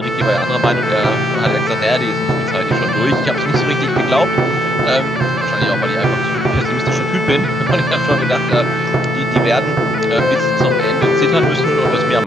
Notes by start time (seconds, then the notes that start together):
Already playing: A2 E3
0.01 A4, frame drum
0.21 C5, frame drum
0.38 D5
0.42 C5
0.64 frame drum
0.73 B4
0.83 A4, frame drum
1.04 G4, frame drum
1.26 frame drum
1.35 F#4
1.46 G4, frame drum
1.67 A4
2.08 frame drum
2.29 frame drum
2.48 A4 B4, frame drum
2.71 C5, frame drum
2.88 D5
2.93 C5
3.12 frame drum
3.25 B4
3.33 A4, frame drum
3.38 G4
3.46 A4
3.54 G4, frame drum
3.75 frame drum
3.84 A4
3.88 F#4
3.96 G4, frame drum
4.17 A4, frame drum
4.38 frame drum
4.79 A2 E3, frame drum
4.97 A4 B4, frame drum
5.16 D5
5.20 C5, frame drum
5.37 C5 D5
5.61 frame drum
5.73 B4
5.83 A4, frame drum
6.04 G4, frame drum
6.35 F#4
6.40 F#4
6.45 G4, frame drum
6.61 A4 B4
6.87 frame drum
7.07 frame drum
7.28 frame drum
7.44 B4
7.49 A4, frame drum
7.67 D5, frame drum
7.71 C5
7.87 C5 D5
8.11 frame drum
8.18 B4 D5
8.32 G4, frame drum
8.49 A4 B4, frame drum
8.94 frame drum
9.36 frame drum
9.57 frame drum
9.77 A2 E3, frame drum
9.95 A4 B4, frame drum
10.00 A4
10.18 C5, frame drum
10.35 C5 D5
10.41 C5
10.60 frame drum
10.71 B4
10.80 A4, frame drum
11.02 G4, frame drum
11.23 frame drum
11.33 F#4
11.43 G4 A4, frame drum
11.49 G4
11.64 A4 B4
11.69 A4
11.85 frame drum
11.92 B4
12.06 frame drum